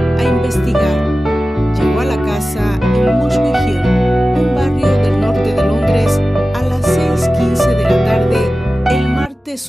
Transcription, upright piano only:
0, 0, Header, 1, 2, 480
1, 0, Start_track
1, 0, Key_signature, 1, "minor"
1, 0, Tempo, 506757
1, 753, Time_signature, 4, 2, 24, 8
1, 8775, End_track
2, 0, Start_track
2, 0, Title_t, "Upright piano"
2, 0, Program_c, 0, 0
2, 0, Note_on_c, 0, 67, 96
2, 238, Note_on_c, 0, 71, 97
2, 274, Note_off_c, 0, 67, 0
2, 589, Note_off_c, 0, 71, 0
2, 708, Note_on_c, 0, 74, 96
2, 1175, Note_off_c, 0, 74, 0
2, 1188, Note_on_c, 0, 69, 94
2, 1702, Note_on_c, 0, 66, 80
2, 1706, Note_off_c, 0, 69, 0
2, 2049, Note_off_c, 0, 66, 0
2, 2063, Note_on_c, 0, 66, 82
2, 2403, Note_off_c, 0, 66, 0
2, 2664, Note_on_c, 0, 71, 94
2, 2905, Note_on_c, 0, 76, 92
2, 2916, Note_off_c, 0, 71, 0
2, 3117, Note_off_c, 0, 76, 0
2, 3132, Note_on_c, 0, 76, 91
2, 3357, Note_on_c, 0, 78, 103
2, 3390, Note_off_c, 0, 76, 0
2, 4297, Note_off_c, 0, 78, 0
2, 4576, Note_on_c, 0, 74, 89
2, 4945, Note_on_c, 0, 76, 84
2, 4955, Note_off_c, 0, 74, 0
2, 5285, Note_on_c, 0, 74, 87
2, 5319, Note_off_c, 0, 76, 0
2, 5517, Note_on_c, 0, 76, 90
2, 5546, Note_off_c, 0, 74, 0
2, 5740, Note_on_c, 0, 74, 85
2, 5757, Note_off_c, 0, 76, 0
2, 6004, Note_off_c, 0, 74, 0
2, 6019, Note_on_c, 0, 74, 78
2, 6359, Note_off_c, 0, 74, 0
2, 6477, Note_on_c, 0, 74, 86
2, 6838, Note_on_c, 0, 76, 89
2, 6865, Note_off_c, 0, 74, 0
2, 7194, Note_on_c, 0, 74, 103
2, 7226, Note_off_c, 0, 76, 0
2, 7432, Note_on_c, 0, 76, 98
2, 7461, Note_off_c, 0, 74, 0
2, 7654, Note_off_c, 0, 76, 0
2, 7668, Note_on_c, 0, 76, 95
2, 7716, Note_off_c, 0, 76, 0
2, 7870, Note_on_c, 0, 72, 69
2, 7902, Note_on_c, 0, 71, 95
2, 7943, Note_off_c, 0, 72, 0
2, 8260, Note_off_c, 0, 71, 0
2, 8392, Note_on_c, 0, 78, 103
2, 8775, Note_off_c, 0, 78, 0
2, 8775, End_track
0, 0, End_of_file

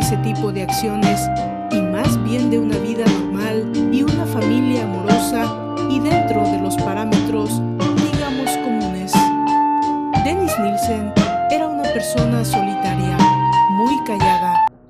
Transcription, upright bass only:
0, 0, Header, 1, 2, 480
1, 0, Start_track
1, 0, Tempo, 675676
1, 10, Time_signature, 6, 3, 24, 8
1, 10425, End_track
2, 0, Start_track
2, 0, Title_t, "Upright bass"
2, 0, Program_c, 0, 32
2, 13, Note_on_c, 0, 36, 83
2, 705, Note_off_c, 0, 36, 0
2, 732, Note_on_c, 0, 36, 82
2, 949, Note_off_c, 0, 36, 0
2, 1211, Note_on_c, 0, 33, 75
2, 1429, Note_off_c, 0, 33, 0
2, 1451, Note_on_c, 0, 34, 85
2, 2145, Note_off_c, 0, 34, 0
2, 2179, Note_on_c, 0, 34, 78
2, 2394, Note_off_c, 0, 34, 0
2, 2653, Note_on_c, 0, 32, 72
2, 2871, Note_off_c, 0, 32, 0
2, 2897, Note_on_c, 0, 33, 84
2, 3589, Note_off_c, 0, 33, 0
2, 3619, Note_on_c, 0, 33, 78
2, 3834, Note_off_c, 0, 33, 0
2, 4096, Note_on_c, 0, 33, 74
2, 4313, Note_off_c, 0, 33, 0
2, 4340, Note_on_c, 0, 33, 84
2, 5030, Note_off_c, 0, 33, 0
2, 5061, Note_on_c, 0, 33, 82
2, 5276, Note_off_c, 0, 33, 0
2, 5537, Note_on_c, 0, 33, 72
2, 5754, Note_off_c, 0, 33, 0
2, 5777, Note_on_c, 0, 38, 82
2, 5994, Note_off_c, 0, 38, 0
2, 6257, Note_on_c, 0, 38, 81
2, 6474, Note_off_c, 0, 38, 0
2, 6503, Note_on_c, 0, 38, 86
2, 6717, Note_off_c, 0, 38, 0
2, 6976, Note_on_c, 0, 39, 78
2, 7193, Note_off_c, 0, 39, 0
2, 7212, Note_on_c, 0, 41, 81
2, 7431, Note_off_c, 0, 41, 0
2, 7689, Note_on_c, 0, 41, 88
2, 7909, Note_off_c, 0, 41, 0
2, 7929, Note_on_c, 0, 41, 80
2, 8149, Note_off_c, 0, 41, 0
2, 8406, Note_on_c, 0, 38, 79
2, 8626, Note_off_c, 0, 38, 0
2, 8649, Note_on_c, 0, 36, 91
2, 8868, Note_off_c, 0, 36, 0
2, 9134, Note_on_c, 0, 36, 86
2, 9350, Note_off_c, 0, 36, 0
2, 9375, Note_on_c, 0, 36, 85
2, 9590, Note_off_c, 0, 36, 0
2, 9854, Note_on_c, 0, 39, 87
2, 10069, Note_off_c, 0, 39, 0
2, 10425, End_track
0, 0, End_of_file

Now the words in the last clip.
ese tipo de acciones y más bien de una vida normal y una familia amorosa y dentro de los parámetros, digamos, comunes. Dennis Nielsen era una persona solitaria, muy callada.